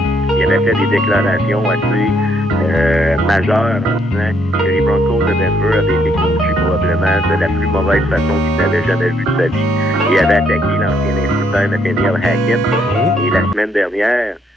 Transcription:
Already playing: G#4
0.03 C#2 C#3 G#3
0.29 A#4
0.46 G#2 C#3 G#3 D#4 F4 B4
0.71 G#2 C#3 A#3 A#4
0.97 C#5
1.14 G#2 C#3 A#3 D#4 F4 B4
1.39 A#2 C#3 G#3
1.65 G#4
1.82 B2 C#3 G#3 D#4 F4 B4
2.06 G#2 C#3 G#3
2.50 F#2 C#3 G#3 D#4 F4 B4
2.74 C#2 C#3 G#3
3.18 F2 C#3 G#3 D#4 F4 B4
3.43 G#2 C#3 A#3
3.85 A#2 C#3 A#3 D#4 F4 B4
4.11 F#2 C#3 G#3
4.53 C#3 G#3 D#4 F4 B4
4.59 A#4
4.78 C#2 C#3 G#3
5.20 F2 C#3 G#3 D#4 F4 B4
5.27 G#4
5.46 G#1 G#2 D#3
5.72 A#4
5.89 D#2 G#2 D#3 C4 F#4 A#4
6.13 D#2 G#2 F3
6.17 A#4
6.40 D#5
6.56 D#2 G#2 F3 C4 F#4 A#4
6.81 F2 G#2 D#3
7.07 G#4
7.23 F#2 G#2 D#3 C4 F#4 A#4
7.48 D#2 G#2 D#3
7.91 C#2 G#2 D#3 C4 F#4 A#4
8.16 D#2 D#3 A#3 D#4 G4 C#5
8.59 G2 D#3 A#3 C#4 F4 G4
8.84 A#2 D#3 C4
9.26 C3 D#3 C4 C#4 F4 G4
9.52 G#2 D#3 A#3 D#4 G4 C#5
9.94 D#3 A#3 C#4 F4 G4
10.00 B4 D#5
10.19 D#2 D#3 A#3 C#5
10.23 F5
10.46 D#5
10.62 G2 D#3 A#3 C#4 F4 G4
10.87 C#2 C#3 G#3 C#4 F4 B4
11.29 G#2 C#3 G#3 D#4 F4 B4
11.55 G#2 C#3 A#3
11.97 G#2 C#3 A#3 D#4 F4 B4
12.22 A#2 C#3 G#3 C#4 F4 B4
12.64 B2 C#3 G#3 D#4 F4 B4
12.72 B4 D#5
12.89 G#2 C#3 G#3
12.94 C#5 F5
13.17 C#5
13.31 F#2 C#3 G#3 D#4 F4 B4

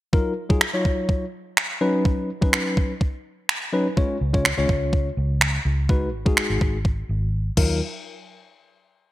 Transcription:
0.13 F#3 D#4 F4 A#4, kick
0.50 F#3 D#4 F4 G#4, kick
0.61 finger snap
0.74 F#3 D#4 F4 C#5
0.85 kick
1.09 kick
1.57 finger snap
1.81 F#3 C#4 D#4 B4
2.05 kick
2.42 F#3 C#4 D#4 B4, kick
2.53 finger snap
2.77 kick
3.01 kick
3.49 finger snap
3.73 F#3 C#4 D#4 B4
3.97 G#3 C#4 F4 C#5, kick
4.21 C#2
4.33 G#3 C#4 F4 C#5, kick
4.45 finger snap
4.58 C#2 G#3 C#4 F4 C#5
4.69 C#2, kick
4.93 kick
5.17 C#2
5.41 finger snap
5.65 C#2
5.89 G#3 D#4 F#4 B4, kick
6.13 G#1
6.26 G#3 D#4 F#4 G#4, kick
6.37 finger snap
6.50 G#1
6.61 G#1, kick
6.85 kick
7.09 G#1
7.57 D#2 F#3 D#4 F4 A#4, kick, crash

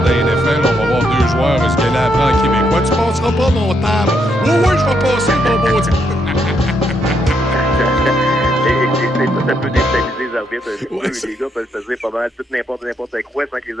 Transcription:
Already playing: A#4
0.05 F1 F2 C3 G3 A3 C4 D#4 F4 G4, kick, closed hi-hat
0.44 F2 C3, closed hi-hat
0.63 A1 F2 D3, snare, closed hi-hat
1.00 A1 F2 D3, closed hi-hat
1.05 G4
1.20 D#2 F2 C3 F4, kick, closed hi-hat
1.42 D#4
1.57 D#2 F2 C3 F4, snare, closed hi-hat
1.77 A1 F2 D3 A4, snare, closed hi-hat
2.13 B1 F2 D3 A3 D#4 G4, closed hi-hat
2.32 C2 C3 G3 A#3 C4 D4 E4 G4, kick, closed hi-hat
2.70 C2 C3 G3, snare, closed hi-hat
2.90 E2 C3 A3, snare, closed hi-hat
3.28 E2 C3 A3, closed hi-hat
3.48 F2 C3 G3, kick, closed hi-hat
3.86 F2 C3 G3, closed hi-hat
4.05 A2 C3 A3 A#3 C4 D4 E4 A#4 D#5, snare, closed hi-hat
4.29 C5
4.43 A2 C3 A3 A#3 D4 E4 A#4, closed hi-hat
4.64 G1 G2 D3 A3 B3 F4 D#5, kick, closed hi-hat
4.88 A#4
5.06 G2 D3 A#4, snare, closed hi-hat
5.27 B1 G2 E3 D5, snare, closed hi-hat
5.69 B1 G2 E3, closed hi-hat
5.91 F1 G2 D3, kick, snare
6.34 F1 G2 D3 A3 B3 D4 F4 G4, snare
6.57 B1 G2 E3, kick, snare
6.81 snare
7.01 B1 G2 E3 A3 A#3 B3 C4 D4 E4 F4 A4, snare
7.12 A#3
7.19 C4
7.25 C2 C3 A#3 D4 E4, kick, crash
7.29 E4 C5
7.38 G4
7.73 kick, crash
7.85 crash
7.98 kick, crash
8.21 crash
8.44 kick, crash
8.56 crash
8.69 kick, crash
8.93 snare
9.15 high tom
9.27 mid tom
9.40 mid tom
9.62 A#3, floor tom
9.70 C4
9.74 C2 C3 A#3 D4 E4 C5, kick, crash
9.78 E4, snare
9.88 G4

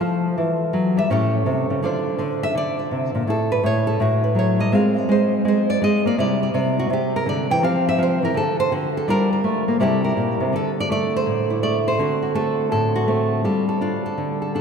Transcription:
Already playing: A3 E4 F4 A4
0.00 F3
0.38 E3
0.73 F#3
0.97 G3 E5
1.10 A2 C#4 G4 A4 C#5
1.46 C3
1.70 C#3
1.83 D3 D4 F4 C5 D5
2.18 D3 C5
2.43 E5
2.55 D3 D5
2.79 D5
2.91 C3
3.15 A#2
3.27 A2 A4
3.52 B4
3.63 A2 C#5
3.87 A4
4.00 A2 F#4
4.24 B4
4.35 F#3 C#5
4.59 G3 D#5
4.72 G#3 C4 F4 A#4 F5
4.98 D5
5.09 G#3 C5
5.45 G#3 C5
5.70 D5
5.82 G#3 D#5
6.05 A#3 D5
6.18 C3 G3 E4 D5
6.43 D5
6.54 C3 D5
6.79 F#4
6.90 C3 G4
7.16 A#4
7.26 D3 D5
7.51 E3 G5
7.63 F3 C4 G4 C5 F5
7.89 E5
7.98 F3
8.03 C5
8.23 E3 A#4
8.34 D3 A4
8.60 C5
8.72 D3 F#4
8.97 A4
9.08 G3 D4 F4 A#4
9.33 A#4
9.44 A3
9.68 A#3
9.80 C3 G3 E4 G4 A4
10.04 A#4
10.17 A#2
10.40 C3
10.53 D3 A4
10.80 D5
10.90 A3 D5
11.16 C5
11.26 A2
11.50 E4
11.63 A3 D5
11.88 C5
11.99 D3 C4 F#4
12.23 F#4
12.35 A3 A4
12.71 A2 A4
12.96 F#4
13.07 A3 C4
13.44 G3 F4 A4
13.69 A4
13.81 D4 F4
14.06 A4
14.17 D3
14.42 A4
14.55 D4 A4

